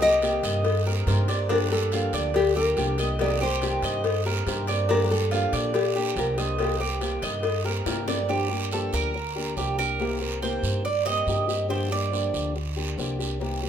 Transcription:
Already playing: C2
0.01 A#3 C4 G4 D#5
0.22 C3 D#3 A#3 C4 G4, cowbell, short guiro
0.43 G2 D#5, cowbell, short guiro
0.65 muted steel-string acoustic guitar stroke, cowbell, long guiro
0.86 A#3 C4 G4 A#4
1.06 G2 C3 D#3 A#3 C4 G4 C5, cowbell, short guiro
1.28 A#3 C4 G4 D5, cowbell, short guiro
1.49 D3 F3 A#3 D4 G4 A#4, cowbell, long guiro
1.71 A#3 D4 G4 A4
1.92 D3 F3 A#3 D4 F4 G4, cowbell, short guiro
2.13 D2 D5, cowbell, short guiro
2.34 G4, muted steel-string acoustic guitar stroke, cowbell, long guiro
2.56 A#3 D4 G4 A#4
2.77 C2 D3 F3 A#3 D4 G4, cowbell, short guiro
2.98 A#3 D4 G4 D#5, cowbell, short guiro
3.19 C3 D#3 A#3 C4 G4 D5, cowbell, long guiro
3.41 A#3 C4 G4 C5
3.61 C3 D#3 A#3 C4 G4, cowbell, short guiro
3.82 G2 D#5, cowbell, short guiro
4.04 muted steel-string acoustic guitar stroke, cowbell, long guiro
4.25 A#3 C4 G4 A#4
4.46 G2 C3 D#3 A#3 C4 G4 C5, cowbell, short guiro
4.67 A#3 C4 G4 D5, cowbell, short guiro
4.89 D3 F3 A#3 D4 G4 A#4, cowbell, long guiro
5.04 A#4
5.11 A#3 D4 G4 A4
5.31 D3 F3 A#3 D4 F4 G4, cowbell, short guiro
5.53 A#2 D5, cowbell, short guiro
5.74 G4, muted steel-string acoustic guitar stroke, cowbell, long guiro
5.95 A#3 D4 G4
6.16 C2 D3 F3 A#3 D4 G4 A#4, cowbell, short guiro
6.37 A#3 D4 G4 C5 D#5, cowbell, short guiro
6.59 C3 D#3 A#3 C4 G4, cowbell, long guiro
6.80 A#3 C4 G4
7.00 C3 D#3 A#3 C4 G4, cowbell, short guiro
7.22 G2 D#5, cowbell, short guiro
7.43 muted steel-string acoustic guitar stroke, cowbell, long guiro
7.64 A#3 C4 G4 A#4
7.86 G2 C3 D#3 A#3 C4 G4, cowbell, high bongo, short guiro
8.07 A#3 C4 G4 D5, cowbell, low bongo, short guiro
8.28 D3 F3 A#3 D4 G4, long guiro
8.51 A#3 D4 G4
8.71 D3 F3 A#3 D4 G4 A4, short guiro
8.93 D2 A#4, short guiro
9.14 muted steel-string acoustic guitar stroke, long guiro
9.36 A#3 D4 G4
9.56 C2 D3 F3 A#3 D4 G4, short guiro
9.78 A#3 D4 G4 A#4, short guiro
9.99 C3 D#3 A#3 C4 G4, long guiro
10.21 A#3 C4 G4
10.42 C3 D#3 A#3 C4 G4 C5, short guiro
10.63 G2, short guiro
10.85 D5, muted steel-string acoustic guitar stroke, long guiro
11.06 A#3 C4 G4 D#5
11.27 G2 C3 D#3 A#3 C4 G4, short guiro
11.48 A#3 C4 G4, short guiro
11.68 D3 F3 A#3 D4 G4 C5, long guiro
11.90 A#3 D4 G4 D5
12.11 D3 F3 A#3 D4 G4, short guiro
12.34 D2, short guiro
12.56 muted steel-string acoustic guitar stroke, long guiro
12.76 A#3 D4 G4
12.98 C2 D3 F3 A#3 D4 G4, short guiro
13.19 A#3 D4 G4, short guiro
13.40 C3 D#3 A#3 C4 G4, long guiro
13.63 A#3 C4 G4

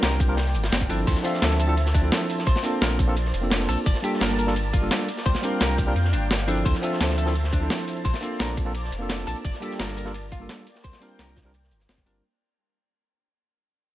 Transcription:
Already playing: G3 A#3 C4 D4 F4 A#4 D5 G5
0.02 C2 A#4, snare, closed hi-hat, ride
0.12 closed hi-hat, shaker
0.20 kick, closed hi-hat, ride, shaker
0.28 G3 C4 D4 F4 A#4
0.37 snare, closed hi-hat, ride
0.46 snare, shaker
0.54 G1, closed hi-hat, ride, shaker
0.63 snare, closed hi-hat, ride
0.72 G1 C4, snare, closed hi-hat
0.81 kick, ride, shaker
0.89 G1 F3 C4 D4 E4 A4, open hi-hat, ride, shaker
0.99 closed hi-hat
1.07 D2 C5 E5 A5, kick, closed hi-hat, crash, ride
1.16 snare, closed hi-hat, shaker
1.23 F3 C4 D4 F4 A4 E5, closed hi-hat, ride, shaker
1.34 snare
1.42 D2 A4, snare, closed hi-hat, ride
1.50 snare
1.59 A4, closed hi-hat, ride, shaker
1.67 F3 C4 D4 E4 A4
1.77 closed hi-hat, ride
1.86 snare
1.94 D4, kick, closed hi-hat, ride, shaker
2.02 F3 C4 D4 E4 A4
2.12 snare, closed hi-hat, ride
2.21 shaker
2.30 open hi-hat, ride, shaker
2.38 snare, closed hi-hat
2.46 A#1 C5 D5, kick, closed hi-hat, ride
2.56 snare, closed hi-hat, shaker
2.63 A#3 C4 D4 F4 A4, closed hi-hat, ride, shaker
2.82 A#1 A#4, snare, closed hi-hat, ride
2.99 kick, closed hi-hat, ride, shaker
3.07 A#3 C4 D4 F4 A4
3.17 closed hi-hat, ride
3.25 snare
3.34 F1, closed hi-hat, ride, shaker
3.41 A#3 C4 D4 F4 A4
3.50 snare, closed hi-hat, ride
3.60 snare, shaker
3.68 A#1 A4, open hi-hat, ride, shaker
3.78 closed hi-hat
3.86 G1 A#3 D5 A5, kick, closed hi-hat, ride
3.95 snare, closed hi-hat, shaker
4.02 G3 A#3 D4 F4 G4 A4, closed hi-hat, ride, shaker
4.13 snare
4.21 G1 A#4, snare, closed hi-hat, ride
4.30 snare
4.39 A#4, closed hi-hat, ride, shaker
4.47 G3 A#3 D4 F4 A4, snare
4.56 closed hi-hat, ride
4.73 F4, kick, closed hi-hat, ride, shaker
4.81 G3 A#3 D4 F4 A4
4.91 snare, closed hi-hat, ride
5.00 shaker
5.08 F5 G5, open hi-hat, ride, shaker
5.17 snare, closed hi-hat
5.26 C2 C5, kick, closed hi-hat, ride
5.35 snare, closed hi-hat, shaker
5.42 G3 C4 D4 F4 A#4, closed hi-hat, ride, shaker
5.60 C2 A#4, snare, closed hi-hat, ride
5.78 kick, closed hi-hat, ride, shaker
5.86 G3 C4 D4 F4 A#4
5.96 F2, closed hi-hat, ride
6.05 snare
6.13 G1 D4, closed hi-hat, ride, shaker
6.31 snare, closed hi-hat, ride
6.39 snare, shaker
6.47 F3 C4 D4 E4 A4, open hi-hat, ride, shaker
6.57 closed hi-hat
6.65 D2 C5 E5 A5, kick, closed hi-hat, ride
6.74 snare, closed hi-hat, shaker
6.82 F3 C4 D4 F4 A4 E5, closed hi-hat, ride, shaker
6.93 snare
7.00 D2 A4, snare, closed hi-hat, ride
7.10 snare
7.18 A4, closed hi-hat, ride, shaker
7.26 F3 C4 D4 E4 A4, snare
7.35 closed hi-hat, ride
7.44 snare
7.53 D4, kick, closed hi-hat, ride, shaker
7.60 F3 C4 D4 E4 A4
7.70 snare, closed hi-hat, ride
7.79 shaker
7.87 open hi-hat, ride, shaker
7.97 closed hi-hat
8.05 A#1 C5 D5, kick, closed hi-hat, ride
8.14 snare, closed hi-hat, shaker
8.21 A#3 C4 D4 F4 A4, closed hi-hat, ride, shaker
8.39 A#1 A#4, snare, closed hi-hat, ride
8.57 kick, closed hi-hat, ride, shaker
8.65 A#3 C4 D4 F4 A4
8.74 closed hi-hat, ride
8.85 snare
8.92 F1, closed hi-hat, ride, shaker
8.99 A#3 C4 D4 F4 A4
9.09 snare, closed hi-hat, ride
9.19 snare, shaker
9.27 A#1 A4, open hi-hat, ride, shaker
9.36 closed hi-hat
9.45 G1 A#3 D5, kick, closed hi-hat, ride
9.53 snare, closed hi-hat, shaker
9.60 G3 A#3 D4 F4 G4 A4, closed hi-hat, ride, shaker
9.71 snare
9.79 G1 A#4, snare, closed hi-hat, ride
9.88 snare
9.97 A#4, closed hi-hat, ride, shaker
10.05 G3 A#3 D4 F4 A4, snare
10.14 closed hi-hat, ride
10.32 F4, kick, closed hi-hat, ride, shaker
10.40 G3 A#3 D4 F4 A4
10.49 snare, closed hi-hat, ride
10.58 shaker
10.67 G5, open hi-hat, ride, shaker
10.75 snare, closed hi-hat
10.84 C2 C5, kick, closed hi-hat, ride
10.93 snare, closed hi-hat, shaker
11.00 G3 C4 D4 F4 A#4, closed hi-hat, ride, shaker
11.19 C2 A#4, snare, closed hi-hat, ride
11.28 closed hi-hat, shaker
11.37 kick, snare, closed hi-hat, ride, shaker
11.45 G3 C4 D4 F4 A#4, snare
11.54 closed hi-hat, ride
11.63 snare, shaker
11.71 G1, closed hi-hat, ride, shaker
11.80 snare, closed hi-hat
11.89 G1 C4, snare, closed hi-hat, ride
11.98 kick, snare, shaker
12.06 G1 G3 C4 D4 F4 A#4, open hi-hat, ride, shaker
12.15 closed hi-hat

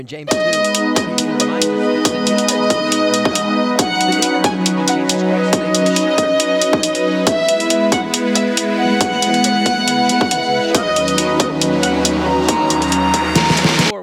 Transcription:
0.31 G#3 B3 D#4 B4 D#5, kick, closed hi-hat
0.53 closed hi-hat
0.64 closed hi-hat
0.75 closed hi-hat
0.96 D#5, kick, closed hi-hat
1.18 closed hi-hat
1.40 D#5, closed hi-hat
1.62 closed hi-hat
1.83 D#5
2.05 kick, closed hi-hat
2.27 closed hi-hat
2.38 closed hi-hat
2.48 closed hi-hat
2.70 kick, closed hi-hat
2.92 closed hi-hat
3.14 closed hi-hat
3.25 kick
3.35 closed hi-hat
3.79 F#3 C#4 B4 F#5, kick, closed hi-hat
4.01 closed hi-hat
4.12 closed hi-hat
4.22 closed hi-hat
4.44 G#5, kick, closed hi-hat
4.66 closed hi-hat
4.88 F#5, closed hi-hat
5.09 closed hi-hat
5.31 D#5
5.53 kick, closed hi-hat
5.75 closed hi-hat
5.86 closed hi-hat
5.96 closed hi-hat
6.18 kick, closed hi-hat
6.40 closed hi-hat
6.62 closed hi-hat
6.73 kick
6.83 closed hi-hat
6.95 closed hi-hat
7.27 G#3 B3 E4 E5, kick, closed hi-hat
7.49 closed hi-hat
7.60 closed hi-hat
7.70 closed hi-hat
7.92 F#5, kick, closed hi-hat
8.14 closed hi-hat
8.35 E5, closed hi-hat
8.57 closed hi-hat
8.79 F#5
9.01 kick, closed hi-hat
9.22 closed hi-hat
9.34 closed hi-hat
9.44 closed hi-hat
9.66 kick, closed hi-hat
9.88 closed hi-hat
10.09 closed hi-hat
10.21 kick
10.31 closed hi-hat
10.75 D#2 F#3 C#4 D#4 D#5, kick, closed hi-hat, riser
10.96 closed hi-hat
11.08 closed hi-hat
11.18 closed hi-hat
11.40 D#5, kick, closed hi-hat
11.61 closed hi-hat
11.83 F#5, closed hi-hat
12.05 closed hi-hat
12.27 A#5
12.48 kick, closed hi-hat
12.70 closed hi-hat
12.82 closed hi-hat
12.92 closed hi-hat
13.14 kick, closed hi-hat
13.36 snare, closed hi-hat
13.50 snare
13.57 closed hi-hat
13.64 snare
13.69 kick
13.79 snare, closed hi-hat

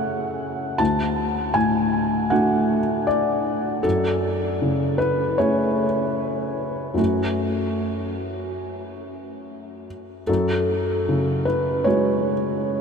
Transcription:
Already playing: F#2 C#3 A3 C#4 G#4 F#5
0.78 D2 A5
1.54 A2 G#5
2.30 A3 D4 F#4 F#5
3.07 D5
3.83 F#2 A4
4.62 C#3
4.98 B4
5.38 A3 C#4 G#4 C#5
6.94 F#2 A3 C#4 F#4
10.27 F#2 A4
11.09 C#3
11.45 B4
11.84 G#3 C#4 F#4 C#5

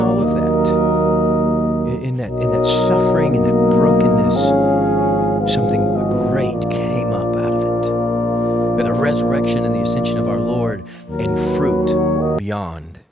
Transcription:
Already playing: A#1 A#3 D5
0.19 D#2 F#3 A#4 D#5
2.26 B1 F#3 A#4 D#5
3.29 F#3 A#3 A#4 D#5
4.35 G#1 F3 C#4 G#4 F5
5.41 F3 B3 G#4 F5
5.49 C#4
5.58 B3
5.67 C#4
5.74 B3
5.83 C#4
5.92 B3 D#5
5.97 C#4 F#4
6.07 B3
6.52 A#1 F3 A#3 F4 D5
11.09 D#2 D#3 F#3 F#4 A#4
11.46 B4
11.83 C#5
12.19 A#3 F#4 D#5

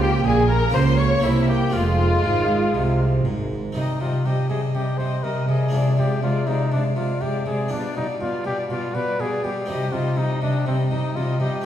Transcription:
Already playing: C#2 C#3 A#3 F4
0.00 G4 G5
0.23 A#1 A#2 G#4 G#5
0.48 A#4 A#5
0.70 C#3 A#3 F4 G4
0.74 C#2 C#3 A#3 C5 C6
0.98 C#5 C#6
1.19 A#3 C4 G4
1.23 C2 C3 A#3 E4 E5
1.48 G4 G5
1.69 F2 G#3 C4 F4
1.74 F1 F2 G#3 F4 F5
2.24 G#1 G#2
2.74 C2 C3
3.25 G#1 G#2
3.72 C3 G3 C4 D#4 D#5 G5
4.00 C3 G3 F4 D#5 G5
4.24 C3 G3 G4 D#5 G5
4.49 C3 G3 G#4 D#5 G5
4.74 C3 G3 G4 D#5 G5
4.98 C3 G3 C5 D#5 G5
5.23 C3 G3 A#4 D#5 G5
5.48 C3 G3 G#4 D#5 G5
5.68 G#3 D4 F4
5.73 C3 G#3 D5 F5
5.97 C3 G#3 G4 D5 F5
6.22 C3 G#3 F4 D5 F5
6.47 C3 G#3 D#4 D5 F5
6.72 C3 G#3 D4 D5 F5
6.96 C3 G#3 F4 D5 F5
7.21 C3 G#3 G4 D5 F5
7.46 C3 G#3 G#4 D5 F5
7.68 B2 G3 D4 F4 D5 F5
7.95 B2 G3 D#4 D5 F5
8.20 B2 G3 F4 D5 F5
8.44 B2 G3 G4 D5 F5
8.70 B2 G3 F4 D5 F5
8.95 B2 G3 B4 D5 F5
9.19 B2 G3 G#4 D5 F5
9.43 B2 G3 G4 D5 F5
9.66 C3 G3 C4 D#4 D#5
9.70 G5
9.93 C3 G3 F4 D#5 G5
10.16 C3 G3 D#4 D#5 G5
10.42 C3 G3 D4 D#5 G5
10.66 C3 G3 C4 D#5 G5
10.90 C3 G3 D#4 D#5 G5
11.15 C3 G3 F4 D#5 G5
11.39 C3 G3 G4 D#5 G5
11.62 C#4

